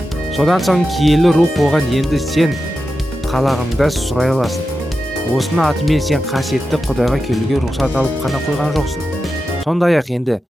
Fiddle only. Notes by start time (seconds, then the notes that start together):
0.13 D#5
0.61 G5
1.09 G5
1.33 D#5
1.81 C#5
2.29 D#5
2.77 C#5
4.45 C5
4.81 C#5
4.93 D#5
5.29 C5
5.40 A#4
5.76 C5
6.25 G#4
6.69 A#4 C5
6.84 G#4
8.28 D#5
8.52 C5
8.76 A#4
9.13 C#5
9.25 D#5
9.49 F5